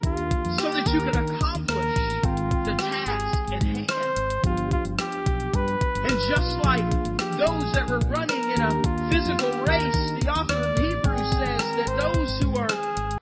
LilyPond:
<<
  \new Staff \with { instrumentName = "Flugelhorn" } { \time 4/4 \key ees \major \tempo 4 = 109 f'4 g'8 bes'4 r8 bes'4 | f'4 g'8 aes'4 r8 c''4 | f'8 f'8 g'4 b'4 b'8 f'8~ | f'4 g'8 aes'4 r8 bes'4 |
f'4 g'8 bes'4 r8 d''4 | aes'4 bes'8 c''4 r8 aes'4 | }
  \new Staff \with { instrumentName = "Tine electric piano" } { \time 4/4 \key ees \major <ees bes d' g'>2.~ <ees bes d' g'>8 r8 | <ees aes c' g''>1 | <f b d' g'>1 | <f bes d' aes'>2.~ <f bes d' aes'>8 <ees bes d' g'>8~ |
<ees bes d' g'>2.~ <ees bes d' g'>8 r8 | <ees aes c' g''>1 | }
  \new Staff \with { instrumentName = "Fretless electric bass" } { \clef bass \time 4/4 \key ees \major ees,8. f,16 r8 ees,8 ees8 r16 ees,16 ees,8 a,,8 | aes,,8. g,,16 r8 aes,,8 r16 aes,,16 aes,8 r8 aes,,8 | g,,8. g,,16 r8 b,,8 g,8 r16 g,,16 g,,8 b,,8 | bes,,8. aes,,16 r8 bes,,8 r16 bes,,16 bes,8 r8 ees,8 |
ees,8. f,16 r8 ees,8 ees8 r16 ees,16 ees,8 a,,8 | aes,,8. g,,16 r8 aes,,8 r16 aes,,16 aes,8 r8 aes,,8 | }
  \new DrumStaff \with { instrumentName = "Drums" } \drummode { \time 4/4 <hh bd>16 hh16 <hh bd>16 hh16 <hh ss>16 hh16 <hh bd>16 hh16 <hh bd>16 hh16 <hh bd>16 hh16 <hh ss>16 hh16 <hh bd>16 hh16 | <hh bd>16 hh16 <hh bd>16 hh16 <hh ss>16 hh16 hh16 hh16 <hh bd>16 hh16 <hh bd>16 hh16 <hh ss>16 hh16 hh16 hh16 | <hh bd>16 hh16 <hh bd>16 hh16 <hh ss>16 hh16 <hh bd>16 hh16 <hh bd>16 hh16 <hh bd>16 hh16 <hh ss>16 hh16 <hh bd>16 hh16 | <hh bd>16 hh16 <hh bd>16 hh16 <hh ss>16 hh16 hh16 hh16 <hh bd>16 hh16 <hh bd>16 hh16 <hh ss>16 hh16 hh16 hh16 |
<hh bd>16 hh16 <hh bd>16 hh16 <hh ss>16 hh16 <hh bd>16 hh16 <hh bd>16 hh16 <hh bd>16 hh16 <hh ss>16 hh16 <hh bd>16 hh16 | <hh bd>16 hh16 <hh bd>16 hh16 <hh ss>16 hh16 hh16 hh16 <hh bd>16 hh16 <hh bd>16 hh16 <hh ss>16 hh16 hh16 hh16 | }
>>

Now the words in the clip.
so that you could accomplish the task at hand. And just like those that were running in a physical race, the author of Hebrews says that those who are